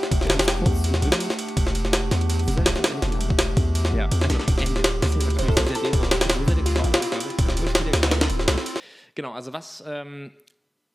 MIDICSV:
0, 0, Header, 1, 5, 480
1, 0, Start_track
1, 0, Tempo, 363636
1, 152, Time_signature, 4, 2, 24, 8
1, 11616, End_track
2, 0, Start_track
2, 0, Title_t, "Synth pluck"
2, 0, Program_c, 0, 84
2, 0, Note_on_c, 0, 67, 95
2, 393, Note_off_c, 0, 67, 0
2, 521, Note_on_c, 0, 67, 91
2, 592, Note_off_c, 0, 67, 0
2, 633, Note_on_c, 0, 67, 79
2, 715, Note_off_c, 0, 67, 0
2, 7112, Note_on_c, 0, 72, 95
2, 7216, Note_off_c, 0, 72, 0
2, 7240, Note_on_c, 0, 69, 92
2, 7312, Note_off_c, 0, 69, 0
2, 7353, Note_on_c, 0, 69, 76
2, 7435, Note_off_c, 0, 69, 0
2, 7594, Note_on_c, 0, 69, 96
2, 7962, Note_off_c, 0, 69, 0
2, 8073, Note_on_c, 0, 67, 95
2, 8364, Note_off_c, 0, 67, 0
2, 8788, Note_on_c, 0, 65, 93
2, 9082, Note_off_c, 0, 65, 0
2, 9158, Note_on_c, 0, 65, 94
2, 9231, Note_off_c, 0, 65, 0
2, 9268, Note_on_c, 0, 65, 80
2, 9353, Note_off_c, 0, 65, 0
2, 11616, End_track
3, 0, Start_track
3, 0, Title_t, "Ambient pad"
3, 0, Program_c, 1, 92
3, 0, Note_on_c, 1, 57, 81
3, 0, Note_on_c, 1, 62, 74
3, 0, Note_on_c, 1, 67, 91
3, 0, Note_on_c, 1, 78, 74
3, 5861, Note_off_c, 1, 57, 0
3, 5861, Note_off_c, 1, 78, 0
3, 5862, Note_off_c, 1, 62, 0
3, 5911, Note_on_c, 1, 60, 81
3, 5911, Note_on_c, 1, 64, 75
3, 5911, Note_on_c, 1, 65, 74
3, 9702, Note_off_c, 1, 67, 0
3, 9751, Note_on_c, 1, 69, 88
3, 11616, Note_off_c, 1, 60, 0
3, 11616, Note_off_c, 1, 64, 0
3, 11616, Note_off_c, 1, 65, 0
3, 11616, Note_off_c, 1, 69, 0
3, 11616, End_track
4, 0, Start_track
4, 0, Title_t, "808-style bass"
4, 0, Program_c, 2, 38
4, 151, Note_on_c, 2, 28, 102
4, 854, Note_off_c, 2, 28, 0
4, 871, Note_on_c, 2, 40, 98
4, 1334, Note_off_c, 2, 40, 0
4, 1349, Note_on_c, 2, 35, 103
4, 1467, Note_off_c, 2, 35, 0
4, 2070, Note_on_c, 2, 28, 100
4, 2773, Note_off_c, 2, 28, 0
4, 2791, Note_on_c, 2, 40, 103
4, 3254, Note_off_c, 2, 40, 0
4, 3273, Note_on_c, 2, 28, 88
4, 3491, Note_off_c, 2, 28, 0
4, 3513, Note_on_c, 2, 26, 97
4, 3629, Note_off_c, 2, 26, 0
4, 3993, Note_on_c, 2, 28, 100
4, 4695, Note_off_c, 2, 28, 0
4, 4711, Note_on_c, 2, 40, 103
4, 5174, Note_off_c, 2, 40, 0
4, 5195, Note_on_c, 2, 31, 101
4, 5411, Note_off_c, 2, 31, 0
4, 5434, Note_on_c, 2, 40, 104
4, 5651, Note_off_c, 2, 40, 0
4, 5674, Note_on_c, 2, 35, 95
4, 5789, Note_off_c, 2, 35, 0
4, 5911, Note_on_c, 2, 26, 101
4, 6614, Note_off_c, 2, 26, 0
4, 6633, Note_on_c, 2, 38, 104
4, 7095, Note_off_c, 2, 38, 0
4, 7113, Note_on_c, 2, 26, 88
4, 7330, Note_off_c, 2, 26, 0
4, 7351, Note_on_c, 2, 36, 97
4, 7468, Note_off_c, 2, 36, 0
4, 7830, Note_on_c, 2, 26, 99
4, 8533, Note_off_c, 2, 26, 0
4, 8550, Note_on_c, 2, 38, 99
4, 9013, Note_off_c, 2, 38, 0
4, 9030, Note_on_c, 2, 33, 105
4, 9148, Note_off_c, 2, 33, 0
4, 9750, Note_on_c, 2, 26, 101
4, 10454, Note_off_c, 2, 26, 0
4, 10473, Note_on_c, 2, 38, 101
4, 10935, Note_off_c, 2, 38, 0
4, 10956, Note_on_c, 2, 26, 89
4, 11172, Note_off_c, 2, 26, 0
4, 11193, Note_on_c, 2, 36, 93
4, 11309, Note_off_c, 2, 36, 0
4, 11616, End_track
5, 0, Start_track
5, 0, Title_t, "Drums"
5, 41, Note_on_c, 9, 38, 48
5, 152, Note_on_c, 9, 36, 107
5, 153, Note_on_c, 9, 51, 87
5, 173, Note_off_c, 9, 38, 0
5, 281, Note_on_c, 9, 38, 39
5, 284, Note_off_c, 9, 36, 0
5, 285, Note_off_c, 9, 51, 0
5, 393, Note_off_c, 9, 38, 0
5, 393, Note_on_c, 9, 38, 108
5, 393, Note_on_c, 9, 51, 80
5, 520, Note_off_c, 9, 38, 0
5, 520, Note_off_c, 9, 51, 0
5, 520, Note_on_c, 9, 38, 109
5, 520, Note_on_c, 9, 51, 82
5, 631, Note_off_c, 9, 38, 0
5, 631, Note_off_c, 9, 51, 0
5, 631, Note_on_c, 9, 38, 120
5, 631, Note_on_c, 9, 51, 91
5, 763, Note_off_c, 9, 38, 0
5, 763, Note_off_c, 9, 51, 0
5, 870, Note_on_c, 9, 36, 97
5, 870, Note_on_c, 9, 51, 69
5, 1002, Note_off_c, 9, 36, 0
5, 1002, Note_off_c, 9, 51, 0
5, 1110, Note_on_c, 9, 51, 85
5, 1239, Note_on_c, 9, 38, 60
5, 1242, Note_off_c, 9, 51, 0
5, 1350, Note_on_c, 9, 51, 72
5, 1371, Note_off_c, 9, 38, 0
5, 1478, Note_on_c, 9, 38, 122
5, 1482, Note_off_c, 9, 51, 0
5, 1589, Note_on_c, 9, 51, 89
5, 1610, Note_off_c, 9, 38, 0
5, 1719, Note_on_c, 9, 38, 57
5, 1721, Note_off_c, 9, 51, 0
5, 1830, Note_on_c, 9, 51, 80
5, 1851, Note_off_c, 9, 38, 0
5, 1960, Note_off_c, 9, 51, 0
5, 1960, Note_on_c, 9, 51, 42
5, 2070, Note_on_c, 9, 36, 109
5, 2071, Note_off_c, 9, 51, 0
5, 2071, Note_on_c, 9, 51, 89
5, 2200, Note_on_c, 9, 38, 41
5, 2202, Note_off_c, 9, 36, 0
5, 2203, Note_off_c, 9, 51, 0
5, 2310, Note_on_c, 9, 51, 72
5, 2332, Note_off_c, 9, 38, 0
5, 2439, Note_on_c, 9, 38, 43
5, 2442, Note_off_c, 9, 51, 0
5, 2549, Note_off_c, 9, 38, 0
5, 2549, Note_on_c, 9, 38, 120
5, 2549, Note_on_c, 9, 51, 90
5, 2681, Note_off_c, 9, 38, 0
5, 2681, Note_off_c, 9, 51, 0
5, 2790, Note_on_c, 9, 38, 60
5, 2790, Note_on_c, 9, 51, 71
5, 2920, Note_off_c, 9, 51, 0
5, 2920, Note_on_c, 9, 51, 44
5, 2922, Note_off_c, 9, 38, 0
5, 3030, Note_off_c, 9, 51, 0
5, 3030, Note_on_c, 9, 51, 89
5, 3160, Note_off_c, 9, 51, 0
5, 3160, Note_on_c, 9, 51, 45
5, 3270, Note_off_c, 9, 51, 0
5, 3270, Note_on_c, 9, 51, 72
5, 3400, Note_on_c, 9, 36, 102
5, 3402, Note_off_c, 9, 51, 0
5, 3510, Note_on_c, 9, 38, 118
5, 3510, Note_on_c, 9, 51, 92
5, 3532, Note_off_c, 9, 36, 0
5, 3640, Note_off_c, 9, 38, 0
5, 3640, Note_on_c, 9, 38, 50
5, 3642, Note_off_c, 9, 51, 0
5, 3749, Note_off_c, 9, 38, 0
5, 3749, Note_on_c, 9, 38, 105
5, 3749, Note_on_c, 9, 51, 80
5, 3881, Note_off_c, 9, 38, 0
5, 3881, Note_off_c, 9, 51, 0
5, 3990, Note_on_c, 9, 38, 52
5, 3990, Note_on_c, 9, 51, 63
5, 4121, Note_off_c, 9, 51, 0
5, 4121, Note_on_c, 9, 51, 41
5, 4122, Note_off_c, 9, 38, 0
5, 4232, Note_off_c, 9, 51, 0
5, 4232, Note_on_c, 9, 51, 71
5, 4360, Note_on_c, 9, 36, 100
5, 4364, Note_off_c, 9, 51, 0
5, 4470, Note_on_c, 9, 38, 119
5, 4470, Note_on_c, 9, 51, 90
5, 4492, Note_off_c, 9, 36, 0
5, 4602, Note_off_c, 9, 38, 0
5, 4602, Note_off_c, 9, 51, 0
5, 4711, Note_on_c, 9, 36, 97
5, 4711, Note_on_c, 9, 51, 70
5, 4843, Note_off_c, 9, 36, 0
5, 4843, Note_off_c, 9, 51, 0
5, 4951, Note_on_c, 9, 51, 88
5, 5080, Note_on_c, 9, 38, 59
5, 5083, Note_off_c, 9, 51, 0
5, 5212, Note_off_c, 9, 38, 0
5, 5432, Note_on_c, 9, 51, 89
5, 5563, Note_on_c, 9, 38, 55
5, 5564, Note_off_c, 9, 51, 0
5, 5674, Note_off_c, 9, 38, 0
5, 5674, Note_on_c, 9, 38, 38
5, 5674, Note_on_c, 9, 51, 70
5, 5801, Note_off_c, 9, 38, 0
5, 5801, Note_on_c, 9, 38, 38
5, 5806, Note_off_c, 9, 51, 0
5, 5910, Note_on_c, 9, 51, 88
5, 5911, Note_on_c, 9, 36, 111
5, 5933, Note_off_c, 9, 38, 0
5, 6041, Note_on_c, 9, 38, 40
5, 6042, Note_off_c, 9, 51, 0
5, 6043, Note_off_c, 9, 36, 0
5, 6152, Note_on_c, 9, 51, 70
5, 6173, Note_off_c, 9, 38, 0
5, 6281, Note_on_c, 9, 38, 43
5, 6284, Note_off_c, 9, 51, 0
5, 6392, Note_off_c, 9, 38, 0
5, 6392, Note_on_c, 9, 38, 121
5, 6392, Note_on_c, 9, 51, 91
5, 6524, Note_off_c, 9, 38, 0
5, 6524, Note_off_c, 9, 51, 0
5, 6632, Note_on_c, 9, 38, 60
5, 6632, Note_on_c, 9, 51, 71
5, 6761, Note_off_c, 9, 51, 0
5, 6761, Note_on_c, 9, 51, 45
5, 6764, Note_off_c, 9, 38, 0
5, 6871, Note_off_c, 9, 51, 0
5, 6871, Note_on_c, 9, 51, 86
5, 7000, Note_off_c, 9, 51, 0
5, 7000, Note_on_c, 9, 51, 45
5, 7110, Note_off_c, 9, 51, 0
5, 7110, Note_on_c, 9, 51, 70
5, 7240, Note_on_c, 9, 36, 99
5, 7242, Note_off_c, 9, 51, 0
5, 7350, Note_on_c, 9, 38, 120
5, 7350, Note_on_c, 9, 51, 90
5, 7372, Note_off_c, 9, 36, 0
5, 7480, Note_off_c, 9, 38, 0
5, 7480, Note_on_c, 9, 38, 50
5, 7482, Note_off_c, 9, 51, 0
5, 7591, Note_on_c, 9, 51, 71
5, 7612, Note_off_c, 9, 38, 0
5, 7720, Note_on_c, 9, 38, 47
5, 7723, Note_off_c, 9, 51, 0
5, 7830, Note_on_c, 9, 36, 112
5, 7830, Note_on_c, 9, 51, 89
5, 7852, Note_off_c, 9, 38, 0
5, 7959, Note_on_c, 9, 38, 40
5, 7962, Note_off_c, 9, 36, 0
5, 7962, Note_off_c, 9, 51, 0
5, 8069, Note_off_c, 9, 38, 0
5, 8069, Note_on_c, 9, 38, 107
5, 8069, Note_on_c, 9, 51, 82
5, 8199, Note_off_c, 9, 38, 0
5, 8199, Note_off_c, 9, 51, 0
5, 8199, Note_on_c, 9, 38, 108
5, 8199, Note_on_c, 9, 51, 82
5, 8310, Note_off_c, 9, 38, 0
5, 8310, Note_off_c, 9, 51, 0
5, 8310, Note_on_c, 9, 38, 122
5, 8310, Note_on_c, 9, 51, 91
5, 8442, Note_off_c, 9, 38, 0
5, 8442, Note_off_c, 9, 51, 0
5, 8550, Note_on_c, 9, 51, 72
5, 8551, Note_on_c, 9, 36, 100
5, 8682, Note_off_c, 9, 51, 0
5, 8683, Note_off_c, 9, 36, 0
5, 8792, Note_on_c, 9, 51, 88
5, 8920, Note_on_c, 9, 38, 61
5, 8924, Note_off_c, 9, 51, 0
5, 9030, Note_on_c, 9, 51, 70
5, 9052, Note_off_c, 9, 38, 0
5, 9159, Note_on_c, 9, 38, 121
5, 9162, Note_off_c, 9, 51, 0
5, 9270, Note_on_c, 9, 51, 90
5, 9291, Note_off_c, 9, 38, 0
5, 9399, Note_on_c, 9, 38, 57
5, 9402, Note_off_c, 9, 51, 0
5, 9509, Note_on_c, 9, 51, 80
5, 9531, Note_off_c, 9, 38, 0
5, 9639, Note_off_c, 9, 51, 0
5, 9639, Note_on_c, 9, 51, 41
5, 9749, Note_off_c, 9, 51, 0
5, 9749, Note_on_c, 9, 51, 88
5, 9750, Note_on_c, 9, 36, 114
5, 9881, Note_off_c, 9, 51, 0
5, 9881, Note_on_c, 9, 38, 41
5, 9882, Note_off_c, 9, 36, 0
5, 9990, Note_on_c, 9, 51, 71
5, 10013, Note_off_c, 9, 38, 0
5, 10120, Note_on_c, 9, 38, 43
5, 10122, Note_off_c, 9, 51, 0
5, 10230, Note_off_c, 9, 38, 0
5, 10230, Note_on_c, 9, 38, 121
5, 10230, Note_on_c, 9, 51, 89
5, 10362, Note_off_c, 9, 38, 0
5, 10362, Note_off_c, 9, 51, 0
5, 10472, Note_on_c, 9, 38, 105
5, 10472, Note_on_c, 9, 51, 81
5, 10600, Note_off_c, 9, 38, 0
5, 10600, Note_off_c, 9, 51, 0
5, 10600, Note_on_c, 9, 38, 105
5, 10600, Note_on_c, 9, 51, 79
5, 10711, Note_off_c, 9, 38, 0
5, 10711, Note_off_c, 9, 51, 0
5, 10711, Note_on_c, 9, 38, 102
5, 10711, Note_on_c, 9, 51, 80
5, 10841, Note_off_c, 9, 38, 0
5, 10841, Note_off_c, 9, 51, 0
5, 10841, Note_on_c, 9, 38, 108
5, 10841, Note_on_c, 9, 51, 82
5, 10951, Note_off_c, 9, 51, 0
5, 10951, Note_on_c, 9, 51, 64
5, 10973, Note_off_c, 9, 38, 0
5, 11080, Note_on_c, 9, 38, 39
5, 11083, Note_off_c, 9, 51, 0
5, 11191, Note_off_c, 9, 38, 0
5, 11191, Note_on_c, 9, 38, 118
5, 11191, Note_on_c, 9, 51, 90
5, 11321, Note_off_c, 9, 38, 0
5, 11321, Note_on_c, 9, 38, 50
5, 11323, Note_off_c, 9, 51, 0
5, 11433, Note_on_c, 9, 51, 71
5, 11453, Note_off_c, 9, 38, 0
5, 11561, Note_on_c, 9, 38, 49
5, 11565, Note_off_c, 9, 51, 0
5, 11616, Note_off_c, 9, 38, 0
5, 11616, End_track
0, 0, End_of_file